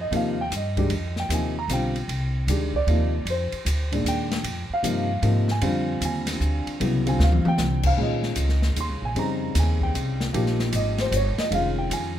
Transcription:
0.00 0.10 F2 medium
0.00 0.13 D#5 medium
0.11 0.50 D#2 medium
0.11 0.35 C3 medium
0.11 0.36 F3 medium
0.11 0.35 A#3 medium
0.11 0.36 D#4 medium
0.11 ride medium
0.16 0.40 F5 medium
0.41 0.53 G5 medium
0.50 0.89 G2 medium
0.50 hi-hat pedal medium
0.50 ride medium
0.56 1.15 D#5 medium
0.77 0.89 D#3 medium
0.77 0.89 G#3 medium
0.77 0.90 D4 medium
0.77 0.90 G4 medium
0.77 kick medium
0.77 ride soft
0.90 1.29 F2 medium
0.90 ride medium
1.16 1.31 G5 medium
1.16 snare soft
1.29 1.67 D#2 medium
1.29 1.53 C3 medium
1.29 1.53 F3 soft
1.29 1.54 A#3 medium
1.29 1.54 D#4 medium
1.29 hi-hat pedal medium
1.29 ride medium
1.34 1.58 G#5 medium
1.59 1.71 A#5 loud
1.68 2.07 B1 medium
1.68 1.93 D3 medium
1.68 1.93 G3 soft
1.68 1.93 C4 medium
1.68 1.94 F4 medium
1.68 hi-hat pedal medium
1.68 ride medium
1.73 2.33 G5 medium
1.96 ride soft
2.08 2.47 C2 medium
2.08 ride medium
2.47 2.86 D2 medium
2.47 2.72 D#3 medium
2.47 2.72 G#3 medium
2.47 2.72 D4 medium
2.47 2.72 G4 medium
2.47 hi-hat pedal medium
2.47 ride medium
2.74 3.24 D5 medium
2.74 kick soft
2.87 3.25 D#2 medium
2.87 3.11 C3 medium
2.87 3.11 F3 medium
2.87 3.12 A#3 medium
2.87 3.12 D#4 medium
2.87 ride medium
3.25 3.50 F2 medium
3.25 ride medium
3.30 3.90 C5 medium
3.52 muted upright bass stroke soft
3.52 ride soft
3.65 4.04 D2 medium
3.65 hi-hat pedal medium
3.65 ride medium
3.92 4.42 A#2 medium
3.92 4.42 D#3 soft
3.92 4.42 G#3 soft
3.92 4.42 D4 medium
3.92 ride soft
4.04 4.43 D#2 medium
4.04 hi-hat pedal medium
4.04 ride medium
4.08 4.68 G5 loud
4.32 snare medium
4.32 ride soft
4.44 4.68 F2 medium
4.44 ride medium
4.70 5.21 F5 medium
4.70 muted upright bass stroke soft
4.82 5.22 G2 medium
4.82 5.07 C3 medium
4.82 5.07 F3 medium
4.82 5.07 A#3 medium
4.82 5.07 D#4 medium
4.82 hi-hat pedal medium
4.82 ride medium
5.22 5.61 G#2 medium
5.22 5.46 C3 medium
5.22 5.46 F3 medium
5.22 5.46 A#3 medium
5.22 5.47 D#4 medium
5.22 ride medium
5.48 5.99 G#5 medium
5.48 snare soft
5.61 6.00 F2 medium
5.61 6.72 D3 medium
5.61 6.72 G3 medium
5.61 6.72 C4 medium
5.61 6.72 F4 medium
5.61 ride medium
6.01 6.39 D#2 loud
6.01 hi-hat pedal medium
6.01 ride medium
6.05 6.65 G#5 medium
6.27 snare soft
6.27 ride medium
6.40 6.65 D2 medium
6.40 hi-hat pedal medium
6.66 muted upright bass stroke soft
6.66 ride soft
6.80 7.18 C2 medium
6.80 7.03 C#3 medium
6.80 7.04 F#3 medium
6.80 7.04 B3 medium
6.80 7.04 E4 medium
6.80 ride medium
7.05 7.90 D3 medium
7.05 7.90 G3 medium
7.05 7.90 C4 medium
7.05 7.90 F4 medium
7.05 7.21 G#5 medium
7.05 ride soft
7.19 7.43 D2 medium
7.19 snare medium
7.24 7.47 F5 medium
7.32 mid tom medium
7.45 7.84 G5 loud
7.45 mid tom medium
7.58 7.97 C2 medium
7.58 snare medium
7.58 hi-hat pedal medium
7.83 7.99 F5 medium
7.83 kick medium
7.83 crash medium
7.97 8.35 A#1 medium
7.97 9.07 D#3 medium
7.97 9.08 G#3 medium
7.97 9.08 C#4 medium
7.97 9.08 F4 medium
8.02 8.61 D#5 medium
8.23 snare soft
8.36 8.75 C#2 medium
8.36 hi-hat pedal medium
8.36 ride medium
8.49 snare soft
8.62 snare soft
8.76 8.89 D#2 medium
8.76 hi-hat pedal soft
8.76 ride medium
8.80 9.04 C6 medium
8.89 9.01 C#2 medium
9.02 9.15 A#1 medium
9.02 9.17 G#5 medium
9.15 9.54 F2 medium
9.15 10.26 C#3 medium
9.15 10.26 G3 medium
9.15 10.26 C4 medium
9.15 10.26 D#4 medium
9.15 9.54 A#5 medium
9.15 ride medium
9.55 9.93 D#2 medium
9.55 snare soft
9.55 hi-hat pedal medium
9.55 ride medium
9.59 9.82 G#5 medium
9.81 10.25 G5 medium
9.81 kick medium
9.94 10.32 C2 medium
9.94 hi-hat pedal soft
9.94 ride medium
10.21 snare soft
10.33 10.72 A#1 medium
10.33 11.43 F3 medium
10.33 11.43 A#3 medium
10.33 11.43 D#4 medium
10.33 11.44 G4 medium
10.33 ride medium
10.46 snare soft
10.59 snare soft
10.72 11.11 G#1 medium
10.72 10.99 D#5 medium
10.72 hi-hat pedal medium
10.72 ride medium
10.98 11.10 C5 medium
10.98 snare soft
10.98 ride soft
11.11 11.36 G1 medium
11.11 11.14 C5 medium
11.11 hi-hat pedal soft
11.11 ride medium
11.16 11.39 C#5 medium
11.37 11.52 D#5 medium
11.37 muted upright bass stroke soft
11.37 snare medium
11.37 ride soft
11.51 11.89 F1 medium
11.51 12.19 D#3 medium
11.51 12.19 G#3 medium
11.51 12.19 C#4 medium
11.51 12.19 F4 medium
11.51 ride medium
11.55 11.78 F5 medium
11.78 11.91 G5 medium
11.90 12.19 F2 medium
11.90 12.17 G#5 medium
11.90 hi-hat pedal medium
11.90 ride medium

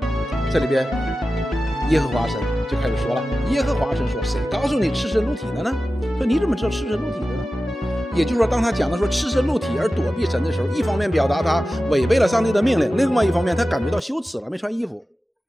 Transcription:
0.02 0.23 A1 loud
0.02 4.78 C#3 medium
0.02 2.40 B3 medium
0.02 0.13 B3 loud
0.02 4.78 A4 medium
0.02 0.33 C#5 loud
0.32 0.63 A1 loud
0.32 0.43 C#4 medium
0.32 0.93 E5 loud
0.47 0.58 A4 medium
0.62 0.73 E4 medium
0.77 0.88 B4 medium
0.92 1.13 A1 loud
0.92 1.03 B3 medium
0.92 1.23 F#5 loud
1.07 1.18 E4 medium
1.22 1.43 A1 loud
1.22 1.33 C#4 medium
1.22 1.53 E5 loud
1.37 1.48 A4 medium
1.52 1.73 A1 loud
1.52 1.63 E4 medium
1.52 2.13 A5 loud
1.67 1.78 B4 medium
1.82 2.03 A1 loud
1.82 1.93 B3 medium
1.97 2.08 E4 medium
2.12 2.33 A1 loud
2.12 2.23 C#4 medium
2.12 2.41 B5 loud
2.27 2.38 A4 medium
2.42 2.63 A1 loud
2.42 2.53 B3 loud
2.42 4.80 B3 medium
2.42 2.74 B4 loud
2.72 3.03 A1 loud
2.72 2.83 C#4 medium
2.72 3.64 C#5 loud
2.87 2.98 A4 medium
3.02 3.13 E4 medium
3.17 3.28 B4 medium
3.32 3.53 A1 loud
3.32 3.43 B3 medium
3.47 3.58 E4 medium
3.62 3.83 A1 loud
3.62 3.73 C#4 medium
3.62 4.51 B4 loud
3.77 3.88 A4 medium
3.92 4.13 A1 loud
3.92 4.03 E4 medium
4.07 4.18 B4 medium
4.22 4.43 A1 loud
4.22 4.33 B3 medium
4.37 4.48 E4 medium
4.52 4.73 A1 medium
4.52 4.63 C#4 medium
4.52 4.84 D5 loud
4.67 4.78 A4 medium
4.82 5.03 B1 loud
4.82 9.58 B3 medium
4.82 9.58 D4 medium
4.82 14.00 F#4 medium
4.82 5.29 C#5 loud
5.12 5.33 B1 medium
5.27 5.71 B4 medium
5.42 5.63 B1 medium
5.72 6.03 C#2 medium
5.72 5.86 B4 medium
6.02 6.23 B1 loud
6.02 6.34 A4 medium
6.32 6.53 B1 medium
6.32 6.61 G#4 medium
6.62 6.83 B1 medium
6.62 6.94 G#4 medium
6.92 7.13 A1 medium
6.92 7.67 D5 loud
7.22 7.43 B1 loud
7.52 7.73 B1 loud
7.67 8.14 C#5 medium
7.82 8.03 B1 loud
8.12 8.33 C#2 medium
8.12 8.71 B4 loud
8.42 8.63 B1 loud
8.72 8.93 B1 loud
8.72 9.00 D5 medium
9.02 9.23 B1 loud
9.02 9.30 D5 medium
9.32 9.53 D2 medium
9.32 9.45 D5 medium
9.62 9.83 E2 loud
9.62 14.00 E3 medium
9.62 14.00 F#3 medium
9.62 9.97 C#5 loud
9.92 10.13 E2 medium
10.00 10.09 C#5 medium
10.07 10.52 B4 medium
10.22 10.53 E2 loud
10.52 10.73 F#2 medium
10.52 10.80 B4 medium
10.82 11.03 E2 medium
10.82 10.96 A4 medium
11.12 11.33 E2 loud
11.12 11.74 G#4 loud
11.42 11.63 E2 loud
11.72 11.93 D2 medium
11.72 12.03 C#5 loud
12.02 12.23 E2 loud
12.02 12.61 B4 loud
12.32 12.53 E2 loud
12.62 12.83 E2 loud
12.62 12.93 F#4 medium
12.92 13.13 F#2 medium
12.92 13.23 G#4 medium
13.22 13.43 E2 loud
13.22 14.00 B4 loud
13.52 13.73 E2 medium
13.82 14.00 E2 loud

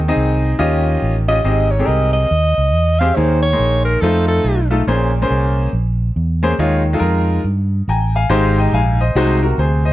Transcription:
0.00 0.11 D#2 medium
0.00 0.39 D#3 medium
0.08 0.54 C4 medium
0.08 0.54 D#4 medium
0.08 0.54 G#4 medium
0.08 0.54 D#5 medium
0.16 0.53 C2 medium
0.59 0.96 D#2 loud
0.59 1.25 D#3 medium
0.59 1.13 C#4 medium
0.59 1.13 F4 medium
0.59 1.13 G4 medium
0.59 1.13 D#5 medium
1.02 1.39 A1 medium
1.28 1.37 C#4 medium
1.28 1.37 F4 medium
1.28 1.37 G4 medium
1.28 1.73 D#5 medium
1.28 1.38 D#5 medium
1.44 1.81 G#1 medium
1.44 2.10 G#2 medium
1.44 1.66 C4 medium
1.44 1.66 G4 medium
1.44 1.66 G#4 medium
1.44 1.66 D#5 medium
1.71 1.88 C#5 medium
1.79 2.25 C4 medium
1.79 2.25 G4 medium
1.79 2.25 G#4 medium
1.79 1.84 A4 medium
1.85 2.24 C2 medium
1.85 2.28 A#4 medium
1.85 2.13 D#5 medium
2.13 3.01 D#5 medium
2.31 2.53 D#2 medium
2.58 2.74 C#2 medium
2.74 3.10 E2 medium
3.00 3.09 C4 medium
3.00 3.09 G4 medium
3.00 3.09 G#4 medium
3.00 3.09 C5 medium
3.00 3.17 F5 medium
3.16 3.53 D#2 medium
3.16 3.82 D#3 medium
3.16 3.38 A#3 medium
3.16 3.38 D#4 medium
3.16 3.38 G#4 medium
3.16 3.42 C5 medium
3.16 3.38 C#5 medium
3.43 3.83 C#5 medium
3.52 3.97 A#3 medium
3.52 3.98 D#4 medium
3.52 3.97 G#4 medium
3.52 3.97 C6 medium
3.59 3.96 A#1 medium
3.85 4.03 A#4 medium
4.02 4.39 F2 loud
4.02 4.56 A3 medium
4.02 4.56 D#4 medium
4.02 4.56 F4 medium
4.02 4.28 A4 medium
4.02 4.56 C5 medium
4.28 4.68 A4 medium
4.44 4.81 B1 medium
4.71 4.80 A3 medium
4.71 4.80 D#4 medium
4.71 4.80 F4 medium
4.71 4.80 A4 medium
4.87 5.24 A#1 loud
4.87 5.53 A#2 medium
4.87 5.09 A#3 medium
4.87 5.09 C#4 medium
4.87 5.09 G#4 medium
4.87 5.09 C5 medium
5.22 5.67 A#3 medium
5.22 5.68 C#4 medium
5.22 5.68 G#4 medium
5.22 5.68 C5 medium
5.31 5.67 C2 medium
5.73 6.10 A#1 medium
6.16 6.53 E2 medium
6.43 6.52 A#3 medium
6.43 6.52 C#4 medium
6.43 6.52 G#4 medium
6.43 6.52 C5 medium
6.59 6.95 D#2 loud
6.59 7.25 D#3 medium
6.59 6.81 G#3 medium
6.59 6.81 D#4 medium
6.59 6.81 F4 medium
6.59 6.81 C#5 medium
6.93 7.39 G#3 medium
6.93 7.39 D#4 medium
6.93 7.39 F4 medium
6.93 6.98 A4 medium
6.99 7.38 F2 medium
6.99 7.42 A#4 medium
7.44 7.81 G2 medium
7.88 8.24 A1 medium
7.88 8.14 G5 medium
7.88 8.13 G#5 medium
7.88 8.13 A#5 medium
8.16 8.56 F5 medium
8.16 8.55 G#5 medium
8.30 8.66 G#1 loud
8.30 8.95 G#2 medium
8.30 8.77 G#3 medium
8.30 8.77 D#4 medium
8.30 8.77 G4 medium
8.30 8.57 C5 medium
8.58 8.73 D#5 medium
8.58 8.73 G5 medium
8.73 9.09 A#1 medium
8.73 8.99 F5 medium
8.73 8.99 G#5 medium
9.01 9.15 C5 medium
9.01 9.41 D#5 medium
9.15 9.52 C2 loud
9.15 9.81 C3 medium
9.15 9.37 G#3 medium
9.15 9.37 D#4 medium
9.15 9.37 F#4 medium
9.15 9.37 C5 loud
9.43 9.58 F#4 medium
9.43 9.58 A#4 medium
9.58 9.93 D2 medium
9.58 9.84 G#4 medium
9.58 9.84 C5 medium
9.85 9.93 C5 medium
9.85 9.93 D#5 medium

